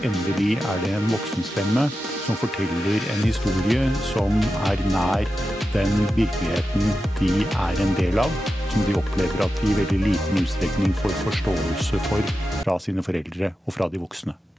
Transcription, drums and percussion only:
0.02 closed hi-hat soft
0.14 snare medium
0.14 open hi-hat loud
0.26 closed hi-hat soft
0.37 kick loud
0.37 snare medium
0.37 closed hi-hat medium
0.49 closed hi-hat soft
0.61 snare medium
0.61 open hi-hat loud
0.73 closed hi-hat soft
0.85 kick loud
0.85 snare medium
0.85 closed hi-hat medium
0.97 closed hi-hat soft
1.09 snare medium
1.09 open hi-hat loud
1.21 closed hi-hat soft
1.33 kick loud
1.33 snare loud
1.33 closed hi-hat medium
1.45 snare medium
1.45 closed hi-hat soft
1.56 snare loud
1.56 open hi-hat loud
1.68 snare medium
1.80 kick loud
1.80 snare loud
1.80 closed hi-hat medium
1.92 snare medium
1.92 closed hi-hat soft
2.04 snare loud
2.04 open hi-hat loud
2.16 snare medium
2.16 closed hi-hat soft
2.88 snare medium
2.99 snare medium
3.11 snare medium
3.23 kick loud
3.23 closed hi-hat medium
3.23 crash loud
3.35 cross-stick medium
3.35 closed hi-hat soft
3.47 open hi-hat loud
3.59 cross-stick medium
3.59 closed hi-hat medium
3.71 kick loud
3.71 clap loud
3.71 closed hi-hat medium
3.83 cross-stick medium
3.83 closed hi-hat soft
3.95 open hi-hat loud
4.07 closed hi-hat medium
4.18 kick loud
4.18 closed hi-hat medium
4.30 closed hi-hat soft
4.42 clap medium
4.42 open hi-hat loud
4.54 closed hi-hat medium
4.66 kick loud
4.66 clap loud
4.66 closed hi-hat medium
4.78 closed hi-hat soft
4.90 open hi-hat loud
5.02 closed hi-hat medium
5.14 kick loud
5.14 closed hi-hat medium
5.26 cross-stick medium
5.26 closed hi-hat soft
5.37 open hi-hat loud
5.49 cross-stick medium
5.49 closed hi-hat medium
5.61 kick loud
5.61 clap loud
5.61 closed hi-hat medium
5.73 closed hi-hat soft
5.85 open hi-hat loud
5.97 closed hi-hat medium
6.09 kick loud
6.09 closed hi-hat medium
6.21 closed hi-hat soft
6.33 open hi-hat loud
6.45 closed hi-hat medium
6.57 kick loud
6.57 clap loud
6.57 closed hi-hat medium
6.69 closed hi-hat soft
6.80 open hi-hat loud
6.92 closed hi-hat medium
7.04 kick loud
7.04 closed hi-hat medium
7.16 cross-stick medium
7.16 closed hi-hat soft
7.28 open hi-hat loud
7.40 cross-stick medium
7.40 closed hi-hat medium
7.52 kick loud
7.52 clap loud
7.52 closed hi-hat medium
7.64 cross-stick medium
7.64 closed hi-hat soft
7.76 open hi-hat loud
7.87 closed hi-hat soft
7.99 kick loud
7.99 closed hi-hat soft
8.11 closed hi-hat soft
8.23 clap medium
8.23 open hi-hat loud
8.35 closed hi-hat medium
8.47 kick loud
8.47 clap loud
8.47 closed hi-hat medium
8.59 closed hi-hat soft
8.71 open hi-hat loud
8.83 closed hi-hat medium
8.95 kick loud
8.95 closed hi-hat medium
9.07 cross-stick medium
9.07 closed hi-hat soft
9.18 open hi-hat loud
9.30 cross-stick medium
9.30 closed hi-hat medium
9.42 kick loud
9.42 clap loud
9.42 closed hi-hat medium
9.54 closed hi-hat soft
9.66 open hi-hat loud
9.78 closed hi-hat soft
9.90 kick loud
9.90 closed hi-hat soft
10.02 closed hi-hat soft
10.14 open hi-hat loud
10.26 closed hi-hat medium
10.38 kick loud
10.38 clap loud
10.38 closed hi-hat soft
10.49 closed hi-hat soft
10.61 open hi-hat loud
10.73 closed hi-hat medium
10.85 kick loud
10.85 closed hi-hat soft
10.97 cross-stick medium
10.97 closed hi-hat soft
11.09 open hi-hat loud
11.21 cross-stick medium
11.21 closed hi-hat medium
11.33 kick loud
11.33 clap loud
11.33 closed hi-hat medium
11.45 cross-stick medium
11.45 closed hi-hat soft
11.57 open hi-hat loud
11.68 closed hi-hat soft
11.80 kick loud
11.80 closed hi-hat soft
11.92 closed hi-hat soft
12.04 clap medium
12.04 open hi-hat loud
12.16 closed hi-hat medium
12.28 kick loud
12.28 clap loud
12.28 closed hi-hat soft
12.40 closed hi-hat soft
12.52 open hi-hat loud

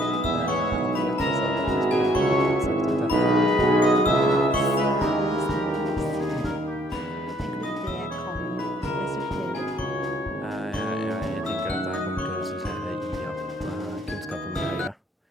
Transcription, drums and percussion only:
0.01 snare medium
0.12 snare medium
0.24 concert bass drum loud
0.48 snare medium
0.72 concert bass drum medium
0.96 snare medium
1.20 concert bass drum medium
1.20 snare medium
1.20 crash soft
1.56 snare medium
1.67 concert bass drum medium
1.67 snare medium
1.91 snare medium
2.03 snare medium
2.15 concert bass drum medium
2.39 snare medium
2.63 concert bass drum medium
2.87 snare medium
3.11 concert bass drum medium
3.11 snare medium
3.11 crash soft
3.47 snare medium
3.59 concert bass drum medium
3.59 snare medium
3.83 snare medium
3.94 snare medium
4.06 concert bass drum loud
4.30 snare medium
4.54 concert bass drum medium
4.78 snare medium
5.01 concert bass drum medium
5.01 snare medium
5.01 crash soft
5.37 snare medium
5.49 concert bass drum medium
5.49 snare medium
5.73 snare medium
5.85 snare medium
5.97 concert bass drum medium
5.97 snare medium
6.44 concert bass drum medium
6.44 snare medium
6.92 concert bass drum medium
6.92 snare medium
6.92 crash soft
7.28 snare medium
7.40 concert bass drum medium
7.40 snare medium
7.64 snare soft
7.75 snare medium
7.87 concert bass drum medium
8.11 snare soft
8.35 concert bass drum medium
8.59 snare soft
8.83 concert bass drum medium
8.83 snare medium
9.19 snare soft
9.31 concert bass drum medium
9.31 snare medium
9.55 snare soft
9.67 snare medium
9.79 concert bass drum medium
10.03 snare medium
10.26 concert bass drum medium
10.50 snare soft
10.74 concert bass drum medium
10.74 snare medium
10.74 crash soft
11.10 snare medium
11.22 concert bass drum medium
11.22 snare medium
11.46 snare soft
11.58 snare medium
11.69 concert bass drum medium
11.93 snare medium
12.17 concert bass drum medium
12.41 snare soft
12.65 concert bass drum medium
12.65 snare medium
13.01 snare soft
13.13 concert bass drum medium
13.13 snare medium
13.37 snare soft
13.49 snare medium
13.60 concert bass drum medium
13.60 snare medium
14.08 concert bass drum medium
14.08 snare medium
14.56 concert bass drum medium
14.56 snare medium
14.56 crash medium
14.80 snare medium

